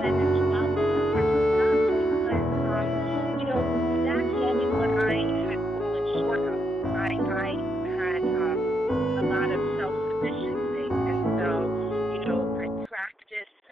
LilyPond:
<<
  \new Staff \with { instrumentName = "Alto saxophone" } { \time 6/8 \key a \major \tempo 4. = 57 fis'4 gis'8 a'4 fis'8 | e'4. e'8. fis'16 gis'8 | a'8 e'8 fis'8 gis'4 fis'8 | e'8 d'8 e'8 fis'4 a'8 |
b'8 fis'8 gis'8 a'8. fis'16 gis'8 | fis'8 e'16 gis'16 fis'8 gis'8 r4 | }
  \new Staff \with { instrumentName = "Grand piano" } { \time 6/8 \key a \major fis,,16 d'16 fis'16 d'16 e'16 d'16 d,16 d'16 fis'16 d'16 e'16 d'16 | <e,, e,>16 cis'16 e'16 cis'16 d'16 cis'16 e,16 b16 e'16 b16 cis'16 b16 | a,,8 <e cis' e'>4. <e cis' e'>4 | a,,8 <fis b d'>4. <fis b d'>4 |
gis,,8 <e b d'>4. <e b d'>4 | a,,8 <e a cis'>4. <e a cis'>4 | }
>>